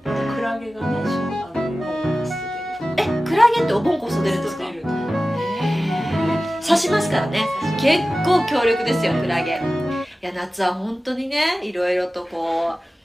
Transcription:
X:1
M:4/4
L:1/16
Q:1/4=119
K:E
V:1 name="Bandoneon"
c4 z2 B2 c2 g2 e2 d2- | d2 f4 e2 d2 g2 e2 d2 | c4 z2 B2 c2 b2 g2 f2 | e4 z2 d2 e2 c'2 a2 g2 |
f2 a2 f2 e2 d3/2 g/2 f2 d2 c2 |]
V:2 name="Violin"
C4 z2 B,2 C2 G2 E2 D2- | D2 F4 E2 D2 G2 E2 D2 | C4 z2 B,2 C2 B2 G2 F2 | E4 z2 D2 E2 c2 A2 G2 |
F2 A2 F2 E2 D3/2 G/2 F2 D2 C2 |]
V:3 name="Grand piano" clef=bass
[C,,C,G,B,E]2 z4 [G,,,G,,C,G,B,E]2 [F,,C,F,^A,F]2 z2 [C,,C,F,A,F]2 z2 | [B,,,B,,D,F,B,F]2 z4 [F,,,F,,D,F,B,F]2 [B,,,B,,D,F,B,F]2 z2 [F,,,F,,D,F,B,F]2 z2 | [E,,E,G,B,F]2 z4 [B,,,B,,E,G,B,F]2 [A,,,A,,E,B,CA]2 z2 [E,,,E,,E,B,CA]2 z/2 =F,,,/2 ^F,,,/2 =G,,,/2 | [G,,,G,,E,G,B,G]2 z4 [G,,,G,,E,G,B,G]2 [C,,C,E,B,CG]2 z2 [G,,,G,,E,B,CG]2 z/2 F,,,/2 =G,,,/2 ^G,,,/2 |
[A,,,A,,E,A,CA]2 z4 [E,,,E,,E,A,CA]2 [B,,,B,,D,F,B,F]2 z2 [F,,,F,,D,F,B,F]2 z2 |]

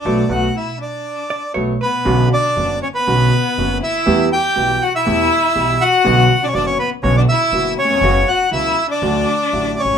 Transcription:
X:1
M:4/4
L:1/16
Q:1/4=120
K:Bm
V:1 name="Bandoneon"
d2 f2 e2 d6 z2 B2- | B2 d4 c B6- B e2- | e2 g4 f e6- e f2- | f3 d/2 c/2 d c B2 c d e4 c2- |
c2 f2 e3 d6- d c2 |]
V:2 name="Hollow-body jazz guitar"
z8 z2 d2 c2 B2 | z16 | z16 | z16 |
z16 |]
V:3 name="Violin"
D2 F2 E2 D6 z2 B,2- | B,2 D4 C B,6- B, E2- | E2 G4 F E6- E F2- | F3 D/2 C/2 D C B,2 C D E4 C2- |
C2 F2 E3 D6- D C2 |]
V:4 name="Grand piano" clef=bass
[F,A,B,]2 [F,A,B,]2 z8 [F,A,B,]2 z2 | [B,,,B,,D,B,CF]2 z2 [F,,,F,,D,B,CF]2 z2 [B,,,B,,D,B,CF]2 z2 [F,,,F,,D,B,CF]2 z2 | [E,,E,G,B,G]2 z2 [B,,,B,,E,G,B,G]2 z2 [E,,E,G,B,G]2 z2 [B,,,B,,E,G,B,G]2 z2 | [B,,,B,,D,F,B,F]2 z2 [F,,,F,,D,F,B,F]2 z2 [B,,,B,,D,F,B,F]2 z2 [F,,,F,,D,F,B,F]2 z/2 ^D,,/2 E,,/2 ^E,,/2 |
[F,,C,F,B,F]2 z2 [C,,C,F,B,F]2 z2 [D,,D,F,A,F]2 z2 [A,,,A,,D,F,A,F]2 z/2 ^G,,,/2 A,,,/2 z/2 |]
V:5 name="Upright bass" clef=bass
B,,,3/2 z/2 B,,,3/2 z8 z/2 B,,,3/2 z2 z/2 | B,,,3/2 z2 z/2 F,,,3/2 z2 z/2 B,,,3/2 z2 z/2 F,,,3/2 z2 z/2 | E,,3/2 z2 z/2 B,,,3/2 z2 z/2 E,,3/2 z2 z/2 B,,,3/2 z2 z/2 | B,,,3/2 z2 z/2 F,,,3/2 z2 z/2 B,,,3/2 z2 z/2 F,,,3/2 z2 z/2 |
F,,,3/2 z2 z/2 C,,3/2 z2 z/2 D,,3/2 z2 z/2 A,,,3/2 z ^G,,,/2 A,,,/2 z/2 |]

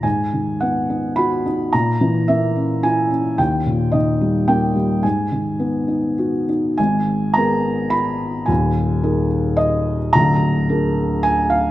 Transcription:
X:1
M:3/4
L:1/16
Q:1/4=108
K:G#m
V:1 name="Felt piano"
g4 f4 b4 | a4 e4 g4 | =g4 d4 g4 | g8 z4 |
g4 a4 b4 | g6 z2 d3 z | a8 g2 ^e2 |]
V:2 name="Felt piano"
G,,2 D,2 B,2 D2 F2 D2 | A,,2 E,2 A,2 C2 E2 C2 | D,,2 A,,2 D,2 =G,2 A,2 G,2 | G,,2 D,2 B,2 D2 F2 D2 |
[G,,,G,,]4 [B,GA]4 z4 | [D,,,D,,]4 [DGA]4 z4 | [=D,,,=D,,]4 [=DGA]4 z4 |]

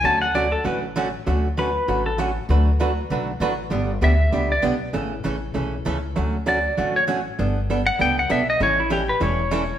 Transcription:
X:1
M:4/4
L:1/8
Q:"Swing" 1/4=196
K:D
V:1 name="Pedal steel guitar"
a f d A B z3 | z2 B3 A z2 | z8 | z2 e3 d z2 |
z8 | z2 d3 c z2 | z3 f g f e _e | c E G B c4 |]
V:2 name="Hollow-body jazz guitar"
[D,F,A,CF] z [D,F,A,CF] z [D,F,A,CF] z [D,F,A,CF] z | [D,F,A,CF] z [D,F,A,CF] z [D,F,A,CF] z [D,F,A,CF] z | [D,F,A,DFB] z [D,F,A,DFB] z [D,F,A,DFB] z [D,F,A,DFB] z | [D,G,B,DG] z [D,G,B,DG] z [D,G,B,DG] z [D,G,B,DG] z |
[C,E,A,CA] z [C,E,A,CA] z [C,E,A,CA] z [C,E,A,CA] z | [D,F,A,CF] z [D,F,A,CF] z [D,F,A,CF] z [D,F,A,CF] z | [G,B,DA] z [G,B,DA] z [G,B,DA] z [G,B,DA] z | [E,G,CEA] z [E,G,CEA] z [E,G,CEA] z [E,G,CEA] z |]
V:3 name="Upright bass" clef=bass
D,,4 A,,,4 | D,,4 A,,,4 | D,,4 B,,,2 A,,,2 | G,,,2 D,,2 C,,2 B,,,2 |
A,,,2 A,,,2 B,,,2 C,,2 | D,,4 A,,,4 | G,,,4 C,,2 B,,,2 | A,,,4 E,,,4 |]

